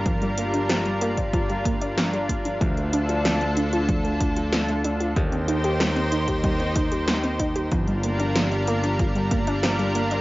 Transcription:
<<
  \new Staff \with { instrumentName = "Analog synth pad" } { \time 4/4 \key g \minor \tempo 4 = 94 << { <g bes'>1 | <d a'>1 | <ees c''>1 | <g bes'>1 | } \\ { <d' f'>1~ | <d' f'>1 | <ees' g'>1 | <d' f'>1 | } >> }
  \new Staff \with { instrumentName = "Synth arpeggio sound" } { \time 4/4 \key g \minor f16 g16 bes16 d'16 f16 g16 bes16 d'16 f16 g16 bes16 d'16 f16 g16 bes16 d'16 | f16 a16 d'16 f'16 f16 a16 d'16 f'16 f16 a16 d'16 f'16 f16 a16 d'16 f'16 | g16 c'16 ees'16 g'16 g16 c'16 ees'16 g'16 g16 c'16 ees'16 g'16 g16 c'16 ees'16 g'16 | f16 g16 bes16 d'16 f16 g16 bes16 d'16 f16 g16 bes16 d'16 f16 g16 bes16 d'16 | }
  \new Staff \with { instrumentName = "Picked electric bass" } { \clef bass \time 4/4 \key g \minor g,,1 | d,1 | ees,1 | g,,1 | }
  \new DrumStaff \with { instrumentName = "Drums" } \drummode { \time 4/4 <hh bd>16 hh16 hh16 hh16 <hh sn>16 hh16 hh16 <hh bd>16 <hh bd>16 hh16 <hh bd>16 hh16 <hh sn>16 hh16 <hh bd>16 hh16 | <hh bd>16 hh16 hh16 hh16 <hh sn>16 hh16 hh16 hh16 <hh bd>16 hh16 <hh bd>16 hh16 <hh sn>16 hh16 hh16 hh16 | <hh bd>16 hh16 hh16 hh16 <hh sn>16 hh16 hh16 <hh bd>16 <hh bd>16 hh16 <hh bd>16 hh16 <hh sn>16 hh16 <hh bd>16 hh16 | <hh bd>16 hh16 hh16 hh16 <hh sn>16 hh16 hh16 hh16 <hh bd>16 hh16 <hh bd>16 hh16 <hh sn>16 hh16 hh16 hh16 | }
>>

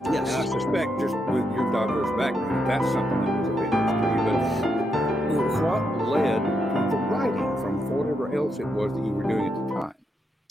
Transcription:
<<
  \new Staff \with { instrumentName = "Upright piano" } { \time 2/4 \key c \major \tempo 4 = 98 <a' a''>16 <g' g''>8 <b' b''>8 <c'' c'''>8 <a' a''>16 | <g' d'' g''>8 <b' b''>16 <c'' c'''>16 <d'' d'''>16 <b' b''>8 <a' a''>16~ | <a' a''>16 <g' g''>16 <b' b''>16 <a' a''>8 <g' g''>8 <a' a''>16 | <g' g''>16 <f' f''>16 <g' g''>16 <a' a''>16 <g' e'' g''>8 <f' f''>16 <g' g''>16 |
<a' a''>16 <g' g''>8 <b' b''>8 <c'' c'''>8 <a' a''>16 | <g' e'' g''>8 <f' f''>16 <e' e''>16 <f' f''>16 <a' a''>8 <b' b''>16 | <c'' g'' c'''>2~ | <c'' g'' c'''>4 <g' g''>16 <a' a''>8 <b' b''>16 | }
  \new Staff \with { instrumentName = "Upright piano" } { \clef bass \time 2/4 \key c \major <c, c>8 <g c' e'>8 <g,, g,>8 <g c' e'>8 | <g,, g,>8 <g b f'>8 <d, d>8 <g b f'>8 | <c, c>8 <g c' e'>8 <g,, g,>8 <g c' e'>8 | <a,, a,>8 <a cis' e'>8 <e,, e,>8 <a cis' e'>8 |
<d, d>8 <fis c' d'>8 <a,, a,>8 <fis c' d'>8 | <g,, g,>8 <g c' e'>8 <g,, g,>8 <g b d'>8 | <c, c>8 <g c' e'>8 <g,, g,>8 <g c' e'>8 | <c, c>8 <g c' e'>8 <g,, g,>8 <g c' e'>8 | }
>>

